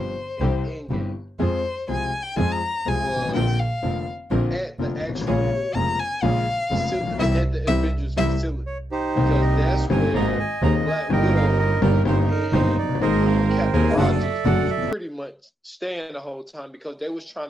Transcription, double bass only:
0, 0, Header, 1, 2, 480
1, 0, Start_track
1, 0, Tempo, 490597
1, 1365, Time_signature, 4, 2, 24, 8
1, 3277, Tempo, 481155
1, 7597, Tempo, 491400
1, 10477, Tempo, 478851
1, 14786, End_track
2, 0, Start_track
2, 0, Title_t, "Double bass"
2, 0, Program_c, 0, 43
2, 0, Note_on_c, 0, 31, 51
2, 116, Note_off_c, 0, 31, 0
2, 393, Note_on_c, 0, 36, 75
2, 598, Note_off_c, 0, 36, 0
2, 875, Note_on_c, 0, 31, 54
2, 1082, Note_off_c, 0, 31, 0
2, 1365, Note_on_c, 0, 41, 74
2, 1567, Note_off_c, 0, 41, 0
2, 1844, Note_on_c, 0, 36, 50
2, 2045, Note_off_c, 0, 36, 0
2, 2319, Note_on_c, 0, 41, 85
2, 2521, Note_off_c, 0, 41, 0
2, 2798, Note_on_c, 0, 36, 55
2, 2999, Note_off_c, 0, 36, 0
2, 3035, Note_on_c, 0, 32, 45
2, 3269, Note_off_c, 0, 32, 0
2, 3275, Note_on_c, 0, 34, 88
2, 3478, Note_off_c, 0, 34, 0
2, 3758, Note_on_c, 0, 29, 55
2, 3961, Note_off_c, 0, 29, 0
2, 4239, Note_on_c, 0, 34, 83
2, 4440, Note_off_c, 0, 34, 0
2, 4716, Note_on_c, 0, 29, 56
2, 4917, Note_off_c, 0, 29, 0
2, 4956, Note_on_c, 0, 32, 43
2, 5192, Note_off_c, 0, 32, 0
2, 5198, Note_on_c, 0, 34, 89
2, 5396, Note_off_c, 0, 34, 0
2, 5671, Note_on_c, 0, 29, 60
2, 5873, Note_off_c, 0, 29, 0
2, 6149, Note_on_c, 0, 34, 86
2, 6350, Note_off_c, 0, 34, 0
2, 6633, Note_on_c, 0, 29, 63
2, 6836, Note_off_c, 0, 29, 0
2, 6876, Note_on_c, 0, 34, 61
2, 7116, Note_off_c, 0, 34, 0
2, 7121, Note_on_c, 0, 36, 97
2, 7297, Note_off_c, 0, 36, 0
2, 7600, Note_on_c, 0, 36, 85
2, 7775, Note_off_c, 0, 36, 0
2, 8078, Note_on_c, 0, 36, 91
2, 8257, Note_off_c, 0, 36, 0
2, 9048, Note_on_c, 0, 36, 94
2, 9727, Note_off_c, 0, 36, 0
2, 9763, Note_on_c, 0, 31, 94
2, 9963, Note_off_c, 0, 31, 0
2, 9995, Note_on_c, 0, 32, 99
2, 10198, Note_off_c, 0, 32, 0
2, 10467, Note_on_c, 0, 39, 97
2, 10673, Note_off_c, 0, 39, 0
2, 10955, Note_on_c, 0, 31, 108
2, 11636, Note_off_c, 0, 31, 0
2, 11670, Note_on_c, 0, 31, 97
2, 11871, Note_off_c, 0, 31, 0
2, 11912, Note_on_c, 0, 31, 98
2, 12111, Note_off_c, 0, 31, 0
2, 12385, Note_on_c, 0, 31, 102
2, 12588, Note_off_c, 0, 31, 0
2, 12628, Note_on_c, 0, 30, 67
2, 12852, Note_off_c, 0, 30, 0
2, 12858, Note_on_c, 0, 32, 110
2, 13549, Note_off_c, 0, 32, 0
2, 13589, Note_on_c, 0, 39, 98
2, 13792, Note_off_c, 0, 39, 0
2, 13831, Note_on_c, 0, 30, 112
2, 14034, Note_off_c, 0, 30, 0
2, 14314, Note_on_c, 0, 30, 100
2, 14516, Note_off_c, 0, 30, 0
2, 14557, Note_on_c, 0, 29, 67
2, 14786, Note_off_c, 0, 29, 0
2, 14786, End_track
0, 0, End_of_file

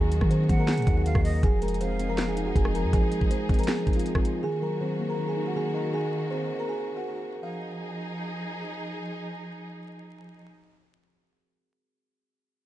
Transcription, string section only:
0, 0, Header, 1, 2, 480
1, 0, Start_track
1, 0, Tempo, 375000
1, 1833, Time_signature, 4, 2, 24, 8
1, 16197, End_track
2, 0, Start_track
2, 0, Title_t, "String section"
2, 0, Program_c, 0, 48
2, 0, Note_on_c, 0, 51, 86
2, 0, Note_on_c, 0, 58, 77
2, 0, Note_on_c, 0, 66, 91
2, 1794, Note_off_c, 0, 51, 0
2, 1794, Note_off_c, 0, 58, 0
2, 1794, Note_off_c, 0, 66, 0
2, 1832, Note_on_c, 0, 53, 83
2, 1832, Note_on_c, 0, 63, 77
2, 1832, Note_on_c, 0, 68, 95
2, 5634, Note_off_c, 0, 53, 0
2, 5634, Note_off_c, 0, 63, 0
2, 5634, Note_off_c, 0, 68, 0
2, 5673, Note_on_c, 0, 51, 84
2, 5673, Note_on_c, 0, 66, 93
2, 5674, Note_on_c, 0, 58, 77
2, 9474, Note_off_c, 0, 66, 0
2, 9475, Note_off_c, 0, 51, 0
2, 9475, Note_off_c, 0, 58, 0
2, 9512, Note_on_c, 0, 53, 82
2, 9512, Note_on_c, 0, 63, 79
2, 9512, Note_on_c, 0, 68, 93
2, 13402, Note_off_c, 0, 53, 0
2, 13403, Note_off_c, 0, 63, 0
2, 13403, Note_off_c, 0, 68, 0
2, 16197, End_track
0, 0, End_of_file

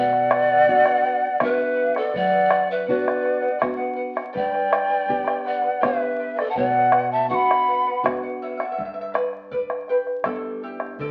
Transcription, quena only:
0, 0, Header, 1, 2, 480
1, 0, Start_track
1, 0, Tempo, 736196
1, 1406, Time_signature, 3, 2, 24, 8
1, 7240, End_track
2, 0, Start_track
2, 0, Title_t, "Quena"
2, 0, Program_c, 0, 77
2, 0, Note_on_c, 0, 78, 112
2, 906, Note_off_c, 0, 78, 0
2, 915, Note_on_c, 0, 76, 89
2, 1285, Note_on_c, 0, 74, 81
2, 1295, Note_off_c, 0, 76, 0
2, 1416, Note_on_c, 0, 78, 100
2, 1426, Note_off_c, 0, 74, 0
2, 1761, Note_off_c, 0, 78, 0
2, 1765, Note_on_c, 0, 76, 75
2, 1877, Note_off_c, 0, 76, 0
2, 1884, Note_on_c, 0, 74, 72
2, 2338, Note_off_c, 0, 74, 0
2, 2849, Note_on_c, 0, 79, 104
2, 3565, Note_on_c, 0, 78, 89
2, 3575, Note_off_c, 0, 79, 0
2, 3806, Note_on_c, 0, 76, 88
2, 3816, Note_off_c, 0, 78, 0
2, 4163, Note_on_c, 0, 74, 85
2, 4172, Note_off_c, 0, 76, 0
2, 4236, Note_on_c, 0, 81, 75
2, 4245, Note_off_c, 0, 74, 0
2, 4284, Note_on_c, 0, 78, 103
2, 4293, Note_off_c, 0, 81, 0
2, 4639, Note_off_c, 0, 78, 0
2, 4643, Note_on_c, 0, 81, 89
2, 4755, Note_off_c, 0, 81, 0
2, 4760, Note_on_c, 0, 85, 93
2, 4790, Note_on_c, 0, 83, 101
2, 4797, Note_off_c, 0, 85, 0
2, 5216, Note_off_c, 0, 83, 0
2, 7240, End_track
0, 0, End_of_file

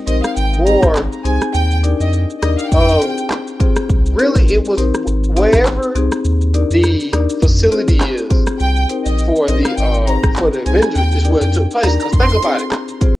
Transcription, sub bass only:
0, 0, Header, 1, 2, 480
1, 0, Start_track
1, 0, Key_signature, -3, "major"
1, 0, Tempo, 588235
1, 1259, Time_signature, 4, 2, 24, 8
1, 10731, End_track
2, 0, Start_track
2, 0, Title_t, "Sub bass"
2, 0, Program_c, 0, 38
2, 57, Note_on_c, 0, 34, 103
2, 176, Note_off_c, 0, 34, 0
2, 299, Note_on_c, 0, 32, 104
2, 627, Note_off_c, 0, 32, 0
2, 672, Note_on_c, 0, 32, 89
2, 883, Note_off_c, 0, 32, 0
2, 1017, Note_on_c, 0, 36, 93
2, 1135, Note_off_c, 0, 36, 0
2, 1259, Note_on_c, 0, 39, 108
2, 1587, Note_off_c, 0, 39, 0
2, 1632, Note_on_c, 0, 41, 93
2, 1843, Note_off_c, 0, 41, 0
2, 1978, Note_on_c, 0, 39, 94
2, 2096, Note_off_c, 0, 39, 0
2, 2219, Note_on_c, 0, 41, 104
2, 2429, Note_off_c, 0, 41, 0
2, 3179, Note_on_c, 0, 36, 107
2, 3389, Note_off_c, 0, 36, 0
2, 3552, Note_on_c, 0, 34, 90
2, 3763, Note_off_c, 0, 34, 0
2, 3896, Note_on_c, 0, 34, 98
2, 4015, Note_off_c, 0, 34, 0
2, 4135, Note_on_c, 0, 32, 107
2, 4465, Note_off_c, 0, 32, 0
2, 4511, Note_on_c, 0, 32, 94
2, 4722, Note_off_c, 0, 32, 0
2, 4855, Note_on_c, 0, 36, 93
2, 4975, Note_off_c, 0, 36, 0
2, 5096, Note_on_c, 0, 39, 114
2, 5425, Note_off_c, 0, 39, 0
2, 5470, Note_on_c, 0, 41, 90
2, 5682, Note_off_c, 0, 41, 0
2, 5817, Note_on_c, 0, 39, 93
2, 5935, Note_off_c, 0, 39, 0
2, 6057, Note_on_c, 0, 41, 108
2, 6268, Note_off_c, 0, 41, 0
2, 7019, Note_on_c, 0, 36, 108
2, 7229, Note_off_c, 0, 36, 0
2, 7391, Note_on_c, 0, 34, 90
2, 7602, Note_off_c, 0, 34, 0
2, 7737, Note_on_c, 0, 34, 103
2, 7856, Note_off_c, 0, 34, 0
2, 7978, Note_on_c, 0, 32, 109
2, 8306, Note_off_c, 0, 32, 0
2, 8350, Note_on_c, 0, 32, 93
2, 8562, Note_off_c, 0, 32, 0
2, 8698, Note_on_c, 0, 36, 93
2, 8816, Note_off_c, 0, 36, 0
2, 8939, Note_on_c, 0, 39, 110
2, 9267, Note_off_c, 0, 39, 0
2, 9311, Note_on_c, 0, 41, 90
2, 9522, Note_off_c, 0, 41, 0
2, 9658, Note_on_c, 0, 39, 98
2, 9776, Note_off_c, 0, 39, 0
2, 9898, Note_on_c, 0, 41, 109
2, 10109, Note_off_c, 0, 41, 0
2, 10731, End_track
0, 0, End_of_file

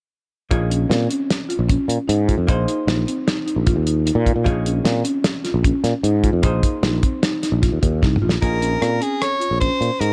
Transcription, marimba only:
0, 0, Header, 1, 2, 480
1, 0, Start_track
1, 0, Key_signature, -5, "minor"
1, 0, Tempo, 395778
1, 617, Time_signature, 5, 2, 24, 8
1, 12275, End_track
2, 0, Start_track
2, 0, Title_t, "Marimba"
2, 0, Program_c, 0, 12
2, 617, Note_on_c, 0, 65, 74
2, 766, Note_off_c, 0, 65, 0
2, 854, Note_on_c, 0, 61, 61
2, 1003, Note_off_c, 0, 61, 0
2, 1086, Note_on_c, 0, 60, 75
2, 1237, Note_off_c, 0, 60, 0
2, 1327, Note_on_c, 0, 61, 68
2, 1626, Note_off_c, 0, 61, 0
2, 1805, Note_on_c, 0, 65, 71
2, 1956, Note_off_c, 0, 65, 0
2, 2043, Note_on_c, 0, 61, 79
2, 2343, Note_off_c, 0, 61, 0
2, 2519, Note_on_c, 0, 63, 68
2, 2672, Note_off_c, 0, 63, 0
2, 2765, Note_on_c, 0, 65, 70
2, 3064, Note_off_c, 0, 65, 0
2, 3246, Note_on_c, 0, 63, 69
2, 3396, Note_off_c, 0, 63, 0
2, 3489, Note_on_c, 0, 63, 77
2, 3638, Note_off_c, 0, 63, 0
2, 3727, Note_on_c, 0, 60, 73
2, 3877, Note_off_c, 0, 60, 0
2, 3965, Note_on_c, 0, 63, 69
2, 4115, Note_off_c, 0, 63, 0
2, 4201, Note_on_c, 0, 63, 71
2, 4352, Note_off_c, 0, 63, 0
2, 4443, Note_on_c, 0, 65, 85
2, 4594, Note_off_c, 0, 65, 0
2, 4687, Note_on_c, 0, 63, 64
2, 4836, Note_off_c, 0, 63, 0
2, 4921, Note_on_c, 0, 63, 64
2, 5072, Note_off_c, 0, 63, 0
2, 5158, Note_on_c, 0, 65, 72
2, 5310, Note_off_c, 0, 65, 0
2, 5399, Note_on_c, 0, 65, 87
2, 5551, Note_off_c, 0, 65, 0
2, 5643, Note_on_c, 0, 61, 64
2, 5794, Note_off_c, 0, 61, 0
2, 5883, Note_on_c, 0, 60, 73
2, 6033, Note_off_c, 0, 60, 0
2, 6118, Note_on_c, 0, 61, 75
2, 6418, Note_off_c, 0, 61, 0
2, 6598, Note_on_c, 0, 65, 71
2, 6750, Note_off_c, 0, 65, 0
2, 6832, Note_on_c, 0, 61, 80
2, 7134, Note_off_c, 0, 61, 0
2, 7319, Note_on_c, 0, 63, 70
2, 7470, Note_off_c, 0, 63, 0
2, 7559, Note_on_c, 0, 65, 65
2, 7859, Note_off_c, 0, 65, 0
2, 8042, Note_on_c, 0, 63, 67
2, 8193, Note_off_c, 0, 63, 0
2, 8285, Note_on_c, 0, 63, 78
2, 8434, Note_off_c, 0, 63, 0
2, 8526, Note_on_c, 0, 60, 63
2, 8676, Note_off_c, 0, 60, 0
2, 8762, Note_on_c, 0, 63, 73
2, 8913, Note_off_c, 0, 63, 0
2, 9007, Note_on_c, 0, 63, 70
2, 9156, Note_off_c, 0, 63, 0
2, 9239, Note_on_c, 0, 65, 80
2, 9391, Note_off_c, 0, 65, 0
2, 9477, Note_on_c, 0, 63, 63
2, 9630, Note_off_c, 0, 63, 0
2, 9724, Note_on_c, 0, 63, 67
2, 9875, Note_off_c, 0, 63, 0
2, 9968, Note_on_c, 0, 65, 76
2, 10118, Note_off_c, 0, 65, 0
2, 10204, Note_on_c, 0, 65, 68
2, 10355, Note_off_c, 0, 65, 0
2, 10442, Note_on_c, 0, 61, 58
2, 10594, Note_off_c, 0, 61, 0
2, 10676, Note_on_c, 0, 60, 73
2, 10830, Note_off_c, 0, 60, 0
2, 10920, Note_on_c, 0, 61, 62
2, 11223, Note_off_c, 0, 61, 0
2, 11399, Note_on_c, 0, 65, 62
2, 11553, Note_off_c, 0, 65, 0
2, 11654, Note_on_c, 0, 61, 73
2, 11953, Note_off_c, 0, 61, 0
2, 12131, Note_on_c, 0, 63, 60
2, 12275, Note_off_c, 0, 63, 0
2, 12275, End_track
0, 0, End_of_file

